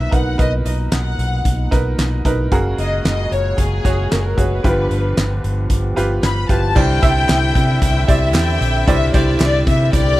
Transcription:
Already playing: A#2 B2 D#4 A#4 B4 E5
0.11 B1 D#4 A#4 B4 F#5, kick, closed hi-hat
0.38 B1 D#4 A#4 B4 D#5, kick, closed hi-hat
0.65 B1 D#5, closed hi-hat
0.92 B1 F#5, snare, clap, closed hi-hat
1.19 B1, closed hi-hat
1.45 B1, kick, closed hi-hat
1.71 B1 D#4 A#4 B4, kick, snare, closed hi-hat
1.98 B1, snare, clap, closed hi-hat
2.25 B1 D#4 A#4 B4, kick, closed hi-hat
2.51 F#1 A#2 C#3 G#3 F#4 G#4 A#4, kick, closed hi-hat
2.78 F#1 D#5, closed hi-hat
3.05 F#1 D#5, snare, clap, closed hi-hat
3.32 F#1 C#5, closed hi-hat
3.58 F#1 G#4, kick, closed hi-hat
3.84 F#1 F#4 G#4 C#5, kick, snare, closed hi-hat
4.12 F#1 A#4, snare, clap, closed hi-hat
4.19 G#4
4.26 A#4
4.37 F#1 F#4 G#4 B4 C#5, kick, closed hi-hat
4.63 G1 G2 D3 F3 B3 F4 G4 B4, kick, closed hi-hat
4.91 G1, closed hi-hat
5.17 G1, snare, clap, closed hi-hat
5.44 G1, closed hi-hat
5.70 G1, kick, closed hi-hat
5.96 G1 F4 G4 B4, snare, closed hi-hat
6.23 G1 B5, snare, clap, closed hi-hat
6.49 G1 F4 G4 B4 A5, kick, closed hi-hat
6.75 C2 G2 D3 C4 E4 G4 C5 D5 E5 G5, kick, crash
7.02 C2 E4 G4 C5 E5, kick, closed hi-hat
7.29 C2, snare, clap, closed hi-hat
7.55 C3, kick, closed hi-hat
7.82 C2 G5, kick, closed hi-hat
8.08 C2 E4 G4 C5 D5 E5, kick, closed hi-hat
8.34 E2, snare, clap, closed hi-hat
8.36 G5, clap
8.61 A#1, closed hi-hat
8.87 C2 G2 E4 G4 C5 D5 E5, kick, closed hi-hat
9.14 C2 E4 G4 C5 D5, kick, closed hi-hat
9.40 C2 D5, snare, clap, closed hi-hat
9.42 clap
9.67 C3 E5, kick, closed hi-hat
9.93 C2 G4 D5 G5, kick, closed hi-hat

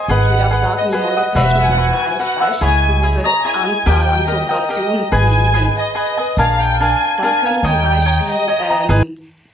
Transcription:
0.03 G#5
0.08 G#1 G#4 B4 D#5 F#5
0.51 G#4 B4 D#5 F#5
0.77 D#5
0.92 G#4 B4 D#5 F#5
1.16 B4 D#5 F#5
1.35 E1 F#4 B4 E5 F#5
1.39 E5
1.61 F#5 G#5
1.71 F#5
1.77 F#4 B4 E5 F#5 G#5
2.20 F#4 B4 E5 F#5
2.40 B4 E5 F#5
2.61 C#2 E4 G#4 C#5 D#5 G#5
3.02 E4 G#4 C#5 D#5
3.24 G#4 C#5 D#5 A#5
3.44 E4 G#4 C#5 D#5 G#5
3.86 D#2 G4 A#4 D#5 G5
3.90 G5 G#5
4.03 G5
4.27 G4 A#4 D#5 G5
4.49 A#4 D#5 G5
4.69 G4 A#4 D#5 G5
5.12 G#1 G#4 B4 D#5 G#5
5.54 G#4 B4 D#5 G#5
5.79 D#5
5.95 G#4 B4 D#5 G#5
6.17 B4 D#5 G#5
6.37 A#1 D4 A#4 F5 G#5
6.41 F5
6.62 G5
6.80 D4 A#4 F5 G#5
7.23 D4 A#4 F5 G#5
7.45 A#4 F5 G#5
7.63 D#2 C#5 D#5 G5 A#5
7.67 G5
8.06 C#5 D#5 G5 A#5
8.31 D#5
8.48 C#5 D#5 G5 A#5
8.70 D#5 G5 A#5
8.81 D#5
8.89 G#1 G#4 B4 D#5 G#5
8.93 G#5

